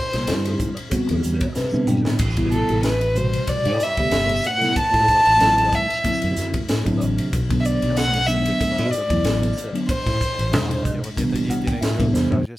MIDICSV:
0, 0, Header, 1, 6, 480
1, 0, Start_track
1, 0, Tempo, 641026
1, 1647, Time_signature, 4, 2, 24, 8
1, 9326, End_track
2, 0, Start_track
2, 0, Title_t, "Violin"
2, 0, Program_c, 0, 40
2, 0, Note_on_c, 0, 72, 92
2, 419, Note_off_c, 0, 72, 0
2, 1888, Note_on_c, 0, 69, 65
2, 2111, Note_off_c, 0, 69, 0
2, 2130, Note_on_c, 0, 71, 68
2, 2372, Note_on_c, 0, 72, 75
2, 2383, Note_off_c, 0, 71, 0
2, 2618, Note_on_c, 0, 74, 88
2, 2629, Note_off_c, 0, 72, 0
2, 2866, Note_on_c, 0, 76, 87
2, 2877, Note_off_c, 0, 74, 0
2, 3348, Note_on_c, 0, 78, 76
2, 3359, Note_off_c, 0, 76, 0
2, 3577, Note_off_c, 0, 78, 0
2, 3584, Note_on_c, 0, 81, 101
2, 4304, Note_on_c, 0, 76, 79
2, 4315, Note_off_c, 0, 81, 0
2, 4775, Note_off_c, 0, 76, 0
2, 5694, Note_on_c, 0, 76, 58
2, 5733, Note_on_c, 0, 74, 75
2, 5744, Note_off_c, 0, 76, 0
2, 5970, Note_on_c, 0, 78, 87
2, 5981, Note_off_c, 0, 74, 0
2, 6190, Note_on_c, 0, 76, 77
2, 6201, Note_off_c, 0, 78, 0
2, 6674, Note_on_c, 0, 74, 79
2, 6685, Note_off_c, 0, 76, 0
2, 7160, Note_off_c, 0, 74, 0
2, 7401, Note_on_c, 0, 72, 95
2, 8094, Note_off_c, 0, 72, 0
2, 9326, End_track
3, 0, Start_track
3, 0, Title_t, "Tine electric piano"
3, 0, Program_c, 1, 4
3, 199, Note_on_c, 1, 50, 58
3, 203, Note_on_c, 1, 55, 59
3, 205, Note_on_c, 1, 62, 56
3, 211, Note_on_c, 1, 60, 52
3, 215, Note_on_c, 1, 64, 66
3, 531, Note_off_c, 1, 50, 0
3, 534, Note_off_c, 1, 55, 0
3, 535, Note_off_c, 1, 62, 0
3, 537, Note_off_c, 1, 60, 0
3, 539, Note_off_c, 1, 64, 0
3, 680, Note_on_c, 1, 50, 73
3, 683, Note_on_c, 1, 55, 70
3, 686, Note_on_c, 1, 59, 70
3, 692, Note_on_c, 1, 60, 64
3, 694, Note_on_c, 1, 66, 81
3, 1092, Note_off_c, 1, 50, 0
3, 1093, Note_off_c, 1, 55, 0
3, 1095, Note_off_c, 1, 59, 0
3, 1098, Note_off_c, 1, 60, 0
3, 1099, Note_off_c, 1, 66, 0
3, 1165, Note_on_c, 1, 71, 64
3, 1287, Note_on_c, 1, 50, 89
3, 1291, Note_on_c, 1, 55, 74
3, 1297, Note_on_c, 1, 59, 72
3, 1300, Note_on_c, 1, 60, 78
3, 1303, Note_on_c, 1, 62, 85
3, 1389, Note_off_c, 1, 71, 0
3, 1406, Note_on_c, 1, 79, 57
3, 1606, Note_off_c, 1, 50, 0
3, 1608, Note_off_c, 1, 55, 0
3, 1611, Note_off_c, 1, 59, 0
3, 1612, Note_off_c, 1, 60, 0
3, 1614, Note_off_c, 1, 62, 0
3, 1629, Note_off_c, 1, 79, 0
3, 1765, Note_on_c, 1, 48, 67
3, 1774, Note_on_c, 1, 55, 65
3, 1777, Note_on_c, 1, 57, 64
3, 1780, Note_on_c, 1, 59, 58
3, 1781, Note_on_c, 1, 64, 84
3, 2165, Note_off_c, 1, 48, 0
3, 2169, Note_off_c, 1, 55, 0
3, 2171, Note_off_c, 1, 57, 0
3, 2172, Note_off_c, 1, 59, 0
3, 2173, Note_off_c, 1, 64, 0
3, 2362, Note_on_c, 1, 48, 72
3, 2368, Note_on_c, 1, 55, 65
3, 2373, Note_on_c, 1, 47, 59
3, 2373, Note_on_c, 1, 57, 61
3, 2378, Note_on_c, 1, 66, 69
3, 2773, Note_off_c, 1, 48, 0
3, 2776, Note_off_c, 1, 55, 0
3, 2778, Note_off_c, 1, 47, 0
3, 2778, Note_off_c, 1, 57, 0
3, 2781, Note_off_c, 1, 66, 0
3, 2978, Note_on_c, 1, 48, 58
3, 2982, Note_on_c, 1, 55, 52
3, 2983, Note_on_c, 1, 57, 54
3, 2984, Note_on_c, 1, 59, 54
3, 2990, Note_on_c, 1, 67, 66
3, 3291, Note_off_c, 1, 48, 0
3, 3293, Note_off_c, 1, 55, 0
3, 3293, Note_off_c, 1, 57, 0
3, 3294, Note_off_c, 1, 59, 0
3, 3297, Note_off_c, 1, 67, 0
3, 3453, Note_on_c, 1, 48, 62
3, 3456, Note_on_c, 1, 55, 58
3, 3458, Note_on_c, 1, 57, 65
3, 3463, Note_on_c, 1, 59, 57
3, 3466, Note_on_c, 1, 64, 70
3, 3564, Note_off_c, 1, 48, 0
3, 3565, Note_off_c, 1, 55, 0
3, 3566, Note_off_c, 1, 57, 0
3, 3569, Note_off_c, 1, 59, 0
3, 3570, Note_off_c, 1, 64, 0
3, 4032, Note_on_c, 1, 50, 62
3, 4038, Note_on_c, 1, 54, 60
3, 4041, Note_on_c, 1, 57, 58
3, 4042, Note_on_c, 1, 60, 53
3, 4046, Note_on_c, 1, 64, 64
3, 4367, Note_off_c, 1, 50, 0
3, 4370, Note_off_c, 1, 54, 0
3, 4372, Note_off_c, 1, 57, 0
3, 4372, Note_off_c, 1, 60, 0
3, 4374, Note_off_c, 1, 64, 0
3, 4522, Note_on_c, 1, 50, 65
3, 4524, Note_on_c, 1, 54, 57
3, 4528, Note_on_c, 1, 57, 62
3, 4532, Note_on_c, 1, 60, 62
3, 4535, Note_on_c, 1, 64, 68
3, 4932, Note_off_c, 1, 50, 0
3, 4933, Note_off_c, 1, 54, 0
3, 4935, Note_off_c, 1, 57, 0
3, 4937, Note_off_c, 1, 60, 0
3, 4938, Note_off_c, 1, 64, 0
3, 5129, Note_on_c, 1, 50, 86
3, 5136, Note_on_c, 1, 54, 72
3, 5138, Note_on_c, 1, 57, 80
3, 5142, Note_on_c, 1, 60, 77
3, 5145, Note_on_c, 1, 62, 89
3, 5446, Note_off_c, 1, 50, 0
3, 5449, Note_off_c, 1, 54, 0
3, 5450, Note_off_c, 1, 57, 0
3, 5452, Note_off_c, 1, 60, 0
3, 5454, Note_off_c, 1, 62, 0
3, 5614, Note_on_c, 1, 50, 76
3, 5617, Note_on_c, 1, 54, 65
3, 5623, Note_on_c, 1, 57, 68
3, 5624, Note_on_c, 1, 59, 70
3, 5630, Note_on_c, 1, 62, 74
3, 6009, Note_off_c, 1, 50, 0
3, 6010, Note_off_c, 1, 54, 0
3, 6013, Note_off_c, 1, 57, 0
3, 6014, Note_off_c, 1, 59, 0
3, 6017, Note_off_c, 1, 62, 0
3, 6193, Note_on_c, 1, 50, 68
3, 6197, Note_on_c, 1, 54, 64
3, 6198, Note_on_c, 1, 57, 68
3, 6203, Note_on_c, 1, 62, 74
3, 6205, Note_on_c, 1, 59, 64
3, 6608, Note_off_c, 1, 50, 0
3, 6610, Note_off_c, 1, 54, 0
3, 6610, Note_off_c, 1, 57, 0
3, 6613, Note_off_c, 1, 62, 0
3, 6614, Note_off_c, 1, 59, 0
3, 6807, Note_on_c, 1, 50, 57
3, 6807, Note_on_c, 1, 54, 62
3, 6814, Note_on_c, 1, 57, 63
3, 6817, Note_on_c, 1, 59, 57
3, 6820, Note_on_c, 1, 64, 70
3, 7125, Note_off_c, 1, 50, 0
3, 7125, Note_off_c, 1, 54, 0
3, 7129, Note_off_c, 1, 57, 0
3, 7130, Note_off_c, 1, 59, 0
3, 7132, Note_off_c, 1, 64, 0
3, 7285, Note_on_c, 1, 50, 69
3, 7288, Note_on_c, 1, 54, 57
3, 7291, Note_on_c, 1, 57, 60
3, 7297, Note_on_c, 1, 59, 61
3, 7302, Note_on_c, 1, 62, 73
3, 7400, Note_off_c, 1, 50, 0
3, 7401, Note_off_c, 1, 54, 0
3, 7403, Note_off_c, 1, 57, 0
3, 7406, Note_off_c, 1, 59, 0
3, 7408, Note_off_c, 1, 62, 0
3, 7880, Note_on_c, 1, 48, 61
3, 7880, Note_on_c, 1, 52, 54
3, 7883, Note_on_c, 1, 55, 63
3, 7889, Note_on_c, 1, 47, 60
3, 7895, Note_on_c, 1, 62, 76
3, 8212, Note_off_c, 1, 48, 0
3, 8212, Note_off_c, 1, 52, 0
3, 8214, Note_off_c, 1, 55, 0
3, 8217, Note_off_c, 1, 47, 0
3, 8220, Note_off_c, 1, 62, 0
3, 8362, Note_on_c, 1, 48, 82
3, 8366, Note_on_c, 1, 52, 72
3, 8369, Note_on_c, 1, 55, 71
3, 8371, Note_on_c, 1, 59, 70
3, 8377, Note_on_c, 1, 62, 82
3, 8611, Note_on_c, 1, 78, 67
3, 8732, Note_off_c, 1, 78, 0
3, 8741, Note_on_c, 1, 79, 64
3, 8774, Note_off_c, 1, 48, 0
3, 8776, Note_off_c, 1, 52, 0
3, 8777, Note_off_c, 1, 55, 0
3, 8778, Note_off_c, 1, 59, 0
3, 8781, Note_off_c, 1, 62, 0
3, 8841, Note_off_c, 1, 79, 0
3, 8844, Note_on_c, 1, 76, 62
3, 8975, Note_on_c, 1, 48, 90
3, 8977, Note_on_c, 1, 52, 76
3, 8981, Note_on_c, 1, 55, 77
3, 8984, Note_on_c, 1, 59, 71
3, 8988, Note_on_c, 1, 62, 83
3, 9069, Note_off_c, 1, 76, 0
3, 9086, Note_on_c, 1, 72, 57
3, 9291, Note_off_c, 1, 48, 0
3, 9292, Note_off_c, 1, 52, 0
3, 9294, Note_off_c, 1, 55, 0
3, 9296, Note_off_c, 1, 59, 0
3, 9298, Note_off_c, 1, 62, 0
3, 9311, Note_off_c, 1, 72, 0
3, 9326, End_track
4, 0, Start_track
4, 0, Title_t, "Fingered electric bass"
4, 0, Program_c, 2, 33
4, 105, Note_on_c, 2, 36, 79
4, 213, Note_on_c, 2, 43, 71
4, 224, Note_off_c, 2, 36, 0
4, 412, Note_off_c, 2, 43, 0
4, 826, Note_on_c, 2, 40, 74
4, 914, Note_off_c, 2, 40, 0
4, 936, Note_on_c, 2, 40, 69
4, 1043, Note_off_c, 2, 40, 0
4, 1173, Note_on_c, 2, 48, 71
4, 1281, Note_off_c, 2, 48, 0
4, 1303, Note_on_c, 2, 48, 75
4, 1392, Note_off_c, 2, 48, 0
4, 1410, Note_on_c, 2, 43, 69
4, 1519, Note_off_c, 2, 43, 0
4, 1539, Note_on_c, 2, 45, 65
4, 1630, Note_off_c, 2, 45, 0
4, 1643, Note_on_c, 2, 33, 94
4, 1957, Note_off_c, 2, 33, 0
4, 2022, Note_on_c, 2, 33, 83
4, 2516, Note_off_c, 2, 33, 0
4, 2739, Note_on_c, 2, 45, 83
4, 2830, Note_off_c, 2, 45, 0
4, 2978, Note_on_c, 2, 38, 68
4, 3069, Note_off_c, 2, 38, 0
4, 3083, Note_on_c, 2, 31, 75
4, 3286, Note_off_c, 2, 31, 0
4, 3697, Note_on_c, 2, 45, 90
4, 3788, Note_off_c, 2, 45, 0
4, 3945, Note_on_c, 2, 33, 69
4, 4033, Note_off_c, 2, 33, 0
4, 4055, Note_on_c, 2, 33, 80
4, 4253, Note_off_c, 2, 33, 0
4, 4671, Note_on_c, 2, 42, 79
4, 4756, Note_off_c, 2, 42, 0
4, 4774, Note_on_c, 2, 42, 78
4, 4881, Note_off_c, 2, 42, 0
4, 5018, Note_on_c, 2, 45, 82
4, 5123, Note_off_c, 2, 45, 0
4, 5137, Note_on_c, 2, 45, 80
4, 5228, Note_off_c, 2, 45, 0
4, 5259, Note_on_c, 2, 33, 77
4, 5364, Note_off_c, 2, 33, 0
4, 5384, Note_on_c, 2, 48, 69
4, 5472, Note_off_c, 2, 48, 0
4, 5493, Note_on_c, 2, 35, 99
4, 5802, Note_off_c, 2, 35, 0
4, 5861, Note_on_c, 2, 35, 87
4, 6355, Note_off_c, 2, 35, 0
4, 6579, Note_on_c, 2, 47, 82
4, 6669, Note_off_c, 2, 47, 0
4, 6817, Note_on_c, 2, 40, 75
4, 6908, Note_off_c, 2, 40, 0
4, 6920, Note_on_c, 2, 33, 82
4, 7125, Note_off_c, 2, 33, 0
4, 7535, Note_on_c, 2, 45, 78
4, 7627, Note_off_c, 2, 45, 0
4, 7779, Note_on_c, 2, 33, 75
4, 7890, Note_off_c, 2, 33, 0
4, 7890, Note_on_c, 2, 40, 75
4, 8091, Note_off_c, 2, 40, 0
4, 8491, Note_on_c, 2, 36, 73
4, 8586, Note_off_c, 2, 36, 0
4, 8606, Note_on_c, 2, 36, 78
4, 8717, Note_off_c, 2, 36, 0
4, 8848, Note_on_c, 2, 45, 69
4, 8959, Note_off_c, 2, 45, 0
4, 8982, Note_on_c, 2, 45, 80
4, 9072, Note_off_c, 2, 45, 0
4, 9087, Note_on_c, 2, 40, 80
4, 9198, Note_off_c, 2, 40, 0
4, 9222, Note_on_c, 2, 42, 71
4, 9313, Note_off_c, 2, 42, 0
4, 9326, End_track
5, 0, Start_track
5, 0, Title_t, "Muted fingered electric bass strokes"
5, 2605, Note_on_c, 9, 29, 33
5, 2680, Note_off_c, 9, 29, 0
5, 3567, Note_on_c, 9, 29, 31
5, 3642, Note_off_c, 9, 29, 0
5, 3804, Note_on_c, 9, 29, 31
5, 3879, Note_off_c, 9, 29, 0
5, 6444, Note_on_c, 9, 29, 35
5, 6519, Note_off_c, 9, 29, 0
5, 7405, Note_on_c, 9, 29, 33
5, 7480, Note_off_c, 9, 29, 0
5, 7646, Note_on_c, 9, 29, 33
5, 7721, Note_off_c, 9, 29, 0
5, 9326, End_track
6, 0, Start_track
6, 0, Title_t, "Drums"
6, 99, Note_on_c, 9, 51, 55
6, 106, Note_on_c, 9, 38, 27
6, 174, Note_off_c, 9, 51, 0
6, 181, Note_off_c, 9, 38, 0
6, 205, Note_on_c, 9, 44, 68
6, 205, Note_on_c, 9, 51, 73
6, 211, Note_on_c, 9, 38, 82
6, 280, Note_off_c, 9, 44, 0
6, 280, Note_off_c, 9, 51, 0
6, 286, Note_off_c, 9, 38, 0
6, 340, Note_on_c, 9, 51, 59
6, 415, Note_off_c, 9, 51, 0
6, 446, Note_on_c, 9, 44, 77
6, 448, Note_on_c, 9, 36, 67
6, 521, Note_off_c, 9, 44, 0
6, 523, Note_off_c, 9, 36, 0
6, 575, Note_on_c, 9, 51, 61
6, 650, Note_off_c, 9, 51, 0
6, 684, Note_on_c, 9, 44, 77
6, 684, Note_on_c, 9, 51, 80
6, 687, Note_on_c, 9, 36, 75
6, 759, Note_off_c, 9, 44, 0
6, 759, Note_off_c, 9, 51, 0
6, 762, Note_off_c, 9, 36, 0
6, 815, Note_on_c, 9, 51, 56
6, 889, Note_off_c, 9, 51, 0
6, 922, Note_on_c, 9, 44, 75
6, 997, Note_off_c, 9, 44, 0
6, 1053, Note_on_c, 9, 51, 65
6, 1057, Note_on_c, 9, 36, 79
6, 1128, Note_off_c, 9, 51, 0
6, 1132, Note_off_c, 9, 36, 0
6, 1160, Note_on_c, 9, 44, 76
6, 1167, Note_on_c, 9, 38, 45
6, 1235, Note_off_c, 9, 44, 0
6, 1242, Note_off_c, 9, 38, 0
6, 1402, Note_on_c, 9, 44, 72
6, 1402, Note_on_c, 9, 45, 68
6, 1477, Note_off_c, 9, 44, 0
6, 1477, Note_off_c, 9, 45, 0
6, 1536, Note_on_c, 9, 38, 72
6, 1611, Note_off_c, 9, 38, 0
6, 1638, Note_on_c, 9, 44, 77
6, 1638, Note_on_c, 9, 49, 76
6, 1638, Note_on_c, 9, 51, 83
6, 1644, Note_on_c, 9, 36, 107
6, 1713, Note_off_c, 9, 44, 0
6, 1713, Note_off_c, 9, 49, 0
6, 1713, Note_off_c, 9, 51, 0
6, 1719, Note_off_c, 9, 36, 0
6, 1772, Note_on_c, 9, 51, 59
6, 1776, Note_on_c, 9, 36, 67
6, 1847, Note_off_c, 9, 51, 0
6, 1851, Note_off_c, 9, 36, 0
6, 1882, Note_on_c, 9, 44, 69
6, 1957, Note_off_c, 9, 44, 0
6, 2012, Note_on_c, 9, 51, 45
6, 2087, Note_off_c, 9, 51, 0
6, 2120, Note_on_c, 9, 44, 64
6, 2120, Note_on_c, 9, 51, 62
6, 2127, Note_on_c, 9, 38, 96
6, 2195, Note_off_c, 9, 44, 0
6, 2195, Note_off_c, 9, 51, 0
6, 2202, Note_off_c, 9, 38, 0
6, 2255, Note_on_c, 9, 51, 53
6, 2330, Note_off_c, 9, 51, 0
6, 2361, Note_on_c, 9, 44, 65
6, 2436, Note_off_c, 9, 44, 0
6, 2496, Note_on_c, 9, 51, 57
6, 2571, Note_off_c, 9, 51, 0
6, 2601, Note_on_c, 9, 44, 75
6, 2601, Note_on_c, 9, 51, 72
6, 2604, Note_on_c, 9, 36, 70
6, 2676, Note_off_c, 9, 44, 0
6, 2676, Note_off_c, 9, 51, 0
6, 2679, Note_off_c, 9, 36, 0
6, 2735, Note_on_c, 9, 51, 51
6, 2810, Note_off_c, 9, 51, 0
6, 2843, Note_on_c, 9, 44, 82
6, 2918, Note_off_c, 9, 44, 0
6, 2974, Note_on_c, 9, 51, 54
6, 2976, Note_on_c, 9, 36, 76
6, 3049, Note_off_c, 9, 51, 0
6, 3051, Note_off_c, 9, 36, 0
6, 3080, Note_on_c, 9, 44, 72
6, 3080, Note_on_c, 9, 51, 61
6, 3087, Note_on_c, 9, 38, 88
6, 3155, Note_off_c, 9, 44, 0
6, 3155, Note_off_c, 9, 51, 0
6, 3162, Note_off_c, 9, 38, 0
6, 3213, Note_on_c, 9, 51, 52
6, 3288, Note_off_c, 9, 51, 0
6, 3321, Note_on_c, 9, 44, 73
6, 3396, Note_off_c, 9, 44, 0
6, 3456, Note_on_c, 9, 51, 45
6, 3462, Note_on_c, 9, 38, 28
6, 3530, Note_off_c, 9, 51, 0
6, 3537, Note_off_c, 9, 38, 0
6, 3565, Note_on_c, 9, 44, 82
6, 3565, Note_on_c, 9, 51, 75
6, 3566, Note_on_c, 9, 36, 98
6, 3639, Note_off_c, 9, 44, 0
6, 3639, Note_off_c, 9, 51, 0
6, 3641, Note_off_c, 9, 36, 0
6, 3698, Note_on_c, 9, 51, 51
6, 3699, Note_on_c, 9, 36, 62
6, 3705, Note_on_c, 9, 38, 27
6, 3773, Note_off_c, 9, 51, 0
6, 3774, Note_off_c, 9, 36, 0
6, 3780, Note_off_c, 9, 38, 0
6, 3806, Note_on_c, 9, 44, 72
6, 3807, Note_on_c, 9, 36, 67
6, 3881, Note_off_c, 9, 44, 0
6, 3882, Note_off_c, 9, 36, 0
6, 3936, Note_on_c, 9, 51, 48
6, 4011, Note_off_c, 9, 51, 0
6, 4046, Note_on_c, 9, 44, 75
6, 4046, Note_on_c, 9, 51, 62
6, 4052, Note_on_c, 9, 38, 84
6, 4121, Note_off_c, 9, 44, 0
6, 4121, Note_off_c, 9, 51, 0
6, 4127, Note_off_c, 9, 38, 0
6, 4179, Note_on_c, 9, 51, 56
6, 4254, Note_off_c, 9, 51, 0
6, 4287, Note_on_c, 9, 44, 73
6, 4288, Note_on_c, 9, 36, 68
6, 4362, Note_off_c, 9, 44, 0
6, 4363, Note_off_c, 9, 36, 0
6, 4420, Note_on_c, 9, 51, 55
6, 4494, Note_off_c, 9, 51, 0
6, 4526, Note_on_c, 9, 44, 78
6, 4526, Note_on_c, 9, 51, 76
6, 4528, Note_on_c, 9, 36, 75
6, 4601, Note_off_c, 9, 44, 0
6, 4601, Note_off_c, 9, 51, 0
6, 4603, Note_off_c, 9, 36, 0
6, 4655, Note_on_c, 9, 51, 57
6, 4730, Note_off_c, 9, 51, 0
6, 4765, Note_on_c, 9, 44, 80
6, 4772, Note_on_c, 9, 38, 28
6, 4840, Note_off_c, 9, 44, 0
6, 4847, Note_off_c, 9, 38, 0
6, 4895, Note_on_c, 9, 51, 70
6, 4898, Note_on_c, 9, 36, 73
6, 4970, Note_off_c, 9, 51, 0
6, 4973, Note_off_c, 9, 36, 0
6, 5006, Note_on_c, 9, 44, 72
6, 5006, Note_on_c, 9, 51, 68
6, 5013, Note_on_c, 9, 38, 95
6, 5081, Note_off_c, 9, 44, 0
6, 5081, Note_off_c, 9, 51, 0
6, 5087, Note_off_c, 9, 38, 0
6, 5139, Note_on_c, 9, 36, 61
6, 5139, Note_on_c, 9, 51, 62
6, 5214, Note_off_c, 9, 36, 0
6, 5214, Note_off_c, 9, 51, 0
6, 5248, Note_on_c, 9, 44, 73
6, 5323, Note_off_c, 9, 44, 0
6, 5379, Note_on_c, 9, 51, 61
6, 5454, Note_off_c, 9, 51, 0
6, 5489, Note_on_c, 9, 36, 98
6, 5489, Note_on_c, 9, 44, 78
6, 5489, Note_on_c, 9, 51, 76
6, 5564, Note_off_c, 9, 36, 0
6, 5564, Note_off_c, 9, 44, 0
6, 5564, Note_off_c, 9, 51, 0
6, 5620, Note_on_c, 9, 36, 72
6, 5620, Note_on_c, 9, 51, 61
6, 5695, Note_off_c, 9, 36, 0
6, 5695, Note_off_c, 9, 51, 0
6, 5727, Note_on_c, 9, 44, 72
6, 5802, Note_off_c, 9, 44, 0
6, 5857, Note_on_c, 9, 51, 50
6, 5932, Note_off_c, 9, 51, 0
6, 5965, Note_on_c, 9, 44, 72
6, 5965, Note_on_c, 9, 51, 69
6, 5972, Note_on_c, 9, 38, 85
6, 6040, Note_off_c, 9, 44, 0
6, 6040, Note_off_c, 9, 51, 0
6, 6046, Note_off_c, 9, 38, 0
6, 6092, Note_on_c, 9, 51, 59
6, 6099, Note_on_c, 9, 38, 29
6, 6167, Note_off_c, 9, 51, 0
6, 6174, Note_off_c, 9, 38, 0
6, 6199, Note_on_c, 9, 44, 72
6, 6273, Note_off_c, 9, 44, 0
6, 6332, Note_on_c, 9, 51, 60
6, 6407, Note_off_c, 9, 51, 0
6, 6445, Note_on_c, 9, 36, 74
6, 6445, Note_on_c, 9, 44, 75
6, 6445, Note_on_c, 9, 51, 74
6, 6519, Note_off_c, 9, 36, 0
6, 6520, Note_off_c, 9, 44, 0
6, 6520, Note_off_c, 9, 51, 0
6, 6577, Note_on_c, 9, 51, 51
6, 6652, Note_off_c, 9, 51, 0
6, 6683, Note_on_c, 9, 44, 79
6, 6758, Note_off_c, 9, 44, 0
6, 6816, Note_on_c, 9, 36, 80
6, 6816, Note_on_c, 9, 51, 62
6, 6891, Note_off_c, 9, 36, 0
6, 6891, Note_off_c, 9, 51, 0
6, 6923, Note_on_c, 9, 44, 73
6, 6923, Note_on_c, 9, 51, 66
6, 6929, Note_on_c, 9, 38, 89
6, 6998, Note_off_c, 9, 44, 0
6, 6998, Note_off_c, 9, 51, 0
6, 7004, Note_off_c, 9, 38, 0
6, 7062, Note_on_c, 9, 51, 55
6, 7137, Note_off_c, 9, 51, 0
6, 7169, Note_on_c, 9, 44, 70
6, 7244, Note_off_c, 9, 44, 0
6, 7304, Note_on_c, 9, 51, 47
6, 7379, Note_off_c, 9, 51, 0
6, 7405, Note_on_c, 9, 36, 96
6, 7407, Note_on_c, 9, 44, 85
6, 7407, Note_on_c, 9, 51, 73
6, 7480, Note_off_c, 9, 36, 0
6, 7481, Note_off_c, 9, 44, 0
6, 7481, Note_off_c, 9, 51, 0
6, 7537, Note_on_c, 9, 36, 66
6, 7540, Note_on_c, 9, 51, 52
6, 7546, Note_on_c, 9, 38, 28
6, 7612, Note_off_c, 9, 36, 0
6, 7615, Note_off_c, 9, 51, 0
6, 7621, Note_off_c, 9, 38, 0
6, 7646, Note_on_c, 9, 36, 73
6, 7649, Note_on_c, 9, 44, 68
6, 7720, Note_off_c, 9, 36, 0
6, 7724, Note_off_c, 9, 44, 0
6, 7781, Note_on_c, 9, 51, 52
6, 7856, Note_off_c, 9, 51, 0
6, 7885, Note_on_c, 9, 44, 66
6, 7885, Note_on_c, 9, 51, 73
6, 7892, Note_on_c, 9, 38, 84
6, 7960, Note_off_c, 9, 44, 0
6, 7960, Note_off_c, 9, 51, 0
6, 7967, Note_off_c, 9, 38, 0
6, 8019, Note_on_c, 9, 51, 58
6, 8093, Note_off_c, 9, 51, 0
6, 8126, Note_on_c, 9, 36, 64
6, 8128, Note_on_c, 9, 44, 80
6, 8201, Note_off_c, 9, 36, 0
6, 8203, Note_off_c, 9, 44, 0
6, 8265, Note_on_c, 9, 51, 63
6, 8340, Note_off_c, 9, 51, 0
6, 8367, Note_on_c, 9, 36, 71
6, 8371, Note_on_c, 9, 44, 78
6, 8371, Note_on_c, 9, 51, 74
6, 8442, Note_off_c, 9, 36, 0
6, 8445, Note_off_c, 9, 44, 0
6, 8445, Note_off_c, 9, 51, 0
6, 8502, Note_on_c, 9, 51, 57
6, 8577, Note_off_c, 9, 51, 0
6, 8612, Note_on_c, 9, 44, 87
6, 8687, Note_off_c, 9, 44, 0
6, 8742, Note_on_c, 9, 36, 78
6, 8746, Note_on_c, 9, 51, 64
6, 8817, Note_off_c, 9, 36, 0
6, 8820, Note_off_c, 9, 51, 0
6, 8854, Note_on_c, 9, 44, 70
6, 8854, Note_on_c, 9, 51, 72
6, 8861, Note_on_c, 9, 38, 85
6, 8929, Note_off_c, 9, 44, 0
6, 8929, Note_off_c, 9, 51, 0
6, 8936, Note_off_c, 9, 38, 0
6, 8983, Note_on_c, 9, 36, 66
6, 8986, Note_on_c, 9, 51, 63
6, 9058, Note_off_c, 9, 36, 0
6, 9061, Note_off_c, 9, 51, 0
6, 9097, Note_on_c, 9, 44, 73
6, 9104, Note_on_c, 9, 38, 47
6, 9172, Note_off_c, 9, 44, 0
6, 9178, Note_off_c, 9, 38, 0
6, 9226, Note_on_c, 9, 43, 70
6, 9300, Note_off_c, 9, 43, 0
6, 9326, End_track
0, 0, End_of_file